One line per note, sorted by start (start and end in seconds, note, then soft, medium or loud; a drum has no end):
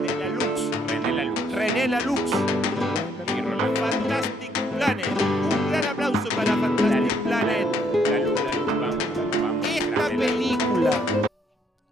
0.00 1.04 D3 medium
0.00 0.23 F4 soft
0.08 0.39 A4 medium
0.08 muted nylon-string guitar stroke soft
0.08 clap medium
0.24 0.40 A3 soft
0.24 0.40 D4 soft
0.24 0.40 F4 soft
0.24 1.02 F4 medium
0.41 0.56 D3 medium
0.41 0.56 A3 medium
0.41 0.56 D4 medium
0.41 0.55 F4 medium
0.41 1.05 A4 medium
0.41 clap medium
0.57 0.72 A3 soft
0.57 0.72 D4 soft
0.57 0.72 F4 soft
0.72 1.05 A2 medium
0.72 muted nylon-string guitar stroke medium
0.72 clap medium
0.89 1.05 A3 soft
0.89 1.04 D4 soft
0.89 2.32 E4 medium
0.89 1.04 F4 soft
0.89 clap medium
1.04 1.20 E2 medium
1.04 1.99 E2 medium
1.04 1.20 B2 medium
1.04 1.20 E3 medium
1.04 1.20 G#3 medium
1.04 1.20 B3 soft
1.04 1.19 B3 medium
1.04 1.19 E4 medium
1.04 clap soft
1.20 1.36 E3 soft
1.20 1.36 G#3 soft
1.20 1.36 B3 soft
1.20 1.36 E4 soft
1.36 1.51 B3 soft
1.36 muted nylon-string guitar stroke soft
1.36 clap medium
1.52 1.68 E3 soft
1.52 1.68 G#3 soft
1.52 1.68 B3 medium
1.52 1.68 B3 soft
1.52 1.68 E4 soft
1.68 1.84 E2 medium
1.68 1.84 B2 medium
1.68 1.84 E3 medium
1.68 1.84 G#3 medium
1.68 1.83 B3 medium
1.68 1.83 E4 medium
1.68 clap medium
1.84 1.99 E3 soft
1.84 2.00 G#3 soft
1.84 2.00 B3 soft
1.84 2.31 B3 soft
1.84 2.00 E4 soft
2.00 2.32 E2 medium
2.00 muted nylon-string guitar stroke soft
2.00 clap medium
2.16 2.32 E3 soft
2.16 2.32 G#3 soft
2.16 2.32 B3 soft
2.16 2.31 E4 soft
2.16 2.31 G#4 soft
2.16 clap medium
2.32 2.64 G2 medium
2.32 2.64 B2 medium
2.32 2.64 D3 medium
2.32 2.64 G3 medium
2.32 2.63 B3 medium
2.32 2.63 G4 medium
2.32 clap medium
2.48 clap medium
2.64 2.70 D3 medium
2.64 2.71 G3 medium
2.64 2.71 B3 medium
2.64 2.71 G4 medium
2.64 clap medium
2.71 2.74 B2 soft
2.71 2.75 D3 soft
2.71 2.75 G3 medium
2.71 2.75 B3 medium
2.71 2.76 G4 medium
2.76 2.79 B2 medium
2.76 2.79 D3 medium
2.76 2.80 G3 medium
2.76 2.80 B3 medium
2.76 2.80 G4 medium
2.80 2.95 G2 medium
2.80 2.95 B2 medium
2.80 2.96 D3 medium
2.80 2.96 G3 medium
2.80 2.96 B3 medium
2.80 2.96 G4 medium
2.96 muted nylon-string guitar stroke medium
2.96 clap medium
3.28 3.42 D3 soft
3.28 3.44 G3 soft
3.28 3.44 B3 medium
3.28 3.43 G4 medium
3.28 clap medium
3.44 3.59 D3 medium
3.44 3.60 G3 medium
3.44 3.60 B3 medium
3.44 3.60 G4 medium
3.59 3.91 A2 medium
3.59 3.91 E3 medium
3.59 3.91 A3 medium
3.59 3.91 C4 medium
3.59 3.91 E4 medium
3.59 clap medium
3.76 clap medium
3.92 3.98 A3 soft
3.92 3.99 C4 soft
3.92 3.99 E4 medium
3.92 clap medium
3.99 4.02 E3 soft
3.99 4.03 A3 soft
3.99 4.03 C4 medium
3.99 4.04 E4 medium
4.03 4.07 E3 medium
4.03 4.08 A3 medium
4.03 4.08 C4 medium
4.03 4.08 E4 medium
4.08 4.23 A2 medium
4.08 4.23 E3 medium
4.08 4.23 A3 medium
4.08 4.23 C4 medium
4.08 4.24 E4 medium
4.24 muted nylon-string guitar stroke medium
4.24 clap medium
4.55 4.70 A3 soft
4.55 4.71 C4 soft
4.55 4.71 E4 medium
4.55 clap medium
4.71 4.86 E3 medium
4.71 4.87 A3 medium
4.71 4.87 C4 medium
4.71 4.87 E4 medium
4.87 muted nylon-string guitar stroke medium
5.04 5.09 B2 medium
5.04 5.09 D3 medium
5.04 5.10 G3 medium
5.04 5.10 B3 medium
5.04 5.10 G4 medium
5.04 clap medium
5.10 5.13 B2 medium
5.10 5.14 D3 medium
5.10 5.14 G3 medium
5.10 5.14 B3 medium
5.10 5.15 G4 medium
5.15 5.18 B2 medium
5.15 5.19 D3 medium
5.15 5.19 G3 medium
5.15 5.19 B3 medium
5.15 5.19 G4 medium
5.19 5.49 G2 medium
5.19 5.49 B2 medium
5.19 5.50 D3 loud
5.19 5.50 G3 loud
5.19 5.50 B3 medium
5.19 5.51 G4 medium
5.19 clap medium
5.50 5.81 G2 medium
5.50 5.81 B2 medium
5.50 5.81 D3 medium
5.50 5.82 G3 medium
5.50 5.82 B3 medium
5.50 5.82 G4 loud
5.50 clap medium
5.82 muted nylon-string guitar stroke medium
5.82 clap medium
5.98 6.14 D3 soft
5.98 6.14 G3 soft
5.98 6.14 B3 medium
5.98 6.13 G4 medium
6.14 muted nylon-string guitar stroke medium
6.14 clap medium
6.31 6.35 B2 soft
6.31 6.35 D3 medium
6.31 6.36 G#3 medium
6.31 6.36 B3 medium
6.31 6.36 E4 medium
6.31 clap medium
6.36 6.40 B2 medium
6.36 6.40 D3 medium
6.36 6.40 G#3 medium
6.36 6.41 B3 medium
6.36 6.41 E4 medium
6.41 6.44 B2 medium
6.41 6.45 D3 medium
6.41 6.45 G#3 medium
6.41 6.45 B3 medium
6.41 6.45 E4 medium
6.45 6.76 E2 medium
6.45 6.76 B2 medium
6.45 6.77 D3 medium
6.45 6.77 G#3 medium
6.45 6.78 B3 medium
6.45 6.78 E4 medium
6.45 clap medium
6.77 7.08 E2 medium
6.77 7.08 B2 medium
6.77 7.08 D3 medium
6.77 7.09 G#3 medium
6.77 7.09 B3 medium
6.77 7.09 E4 medium
6.77 clap medium
7.09 muted nylon-string guitar stroke medium
7.09 clap medium
7.25 7.40 D3 soft
7.25 7.41 G#3 medium
7.25 7.41 B3 medium
7.25 7.40 E4 medium
7.40 7.56 D3 medium
7.40 8.68 D3 medium
7.40 7.57 A3 medium
7.40 7.57 D4 medium
7.40 7.95 E4 medium
7.40 7.56 F4 medium
7.40 clap soft
7.57 7.72 A3 soft
7.57 7.72 D4 soft
7.57 7.73 F4 soft
7.63 8.04 F4 medium
7.73 muted nylon-string guitar stroke medium
7.73 clap medium
7.89 8.04 A3 soft
7.89 8.05 D4 soft
7.89 8.04 F4 soft
7.94 8.25 G#4 medium
8.05 8.20 D3 medium
8.05 8.21 A3 medium
8.05 8.20 D4 medium
8.05 8.20 F4 medium
8.05 clap medium
8.21 8.36 A3 soft
8.21 8.36 D4 soft
8.21 8.36 F4 soft
8.21 8.52 F4 soft
8.25 8.35 A4 medium
8.35 8.56 B4 loud
8.35 muted nylon-string guitar stroke soft
8.35 clap medium
8.53 8.68 A3 soft
8.53 8.69 D4 soft
8.53 8.68 F4 soft
8.53 8.67 F4 medium
8.53 8.66 A4 medium
8.53 clap medium
8.67 8.84 D3 medium
8.67 9.96 D3 medium
8.67 8.84 A3 medium
8.67 8.84 D4 medium
8.67 8.83 F4 medium
8.67 9.47 A4 loud
8.67 clap soft
8.84 8.99 A3 soft
8.84 8.99 D4 soft
8.84 9.00 F4 soft
8.84 9.15 F4 medium
9.00 muted nylon-string guitar stroke medium
9.00 clap medium
9.16 9.32 A3 soft
9.16 9.32 D4 soft
9.16 9.79 F4 medium
9.16 9.32 F4 soft
9.32 9.48 D3 medium
9.32 9.48 A3 medium
9.32 9.48 D4 medium
9.32 9.47 F4 medium
9.32 clap medium
9.48 9.64 A3 soft
9.48 9.64 D4 soft
9.48 9.64 F4 soft
9.64 muted nylon-string guitar stroke medium
9.64 clap medium
9.80 9.96 A3 soft
9.80 9.96 D4 soft
9.80 9.95 F4 soft
9.80 9.94 F4 medium
9.80 clap medium
9.96 10.91 E2 medium
9.96 10.12 B3 soft
9.96 10.59 E4 soft
9.96 10.17 G#4 medium
9.96 muted nylon-string guitar stroke medium
9.96 clap soft
10.12 11.22 B3 medium
10.18 10.49 A4 medium
10.28 clap medium
10.43 10.59 E3 soft
10.43 10.59 A3 soft
10.43 10.59 B3 soft
10.43 10.59 E4 soft
10.50 10.81 B4 medium
10.59 10.90 E2 medium
10.59 10.90 A2 medium
10.59 10.90 E3 medium
10.59 10.91 A3 medium
10.59 10.91 B3 medium
10.59 11.22 E4 soft
10.59 10.91 E4 medium
10.59 clap medium
10.82 10.92 C5 medium
10.91 11.07 F2 medium
10.91 11.24 D5 loud
10.91 muted nylon-string guitar stroke medium
10.91 clap medium
11.07 11.24 G#2 medium
11.07 11.23 E3 soft
11.07 11.23 A3 soft
11.07 11.23 B3 soft
11.07 11.23 E4 soft
11.07 clap medium
11.14 11.23 C5 medium
11.23 11.28 A2 medium
11.23 11.28 C4 soft
11.23 11.28 C5 medium
11.23 muted nylon-string guitar stroke medium
11.23 clap soft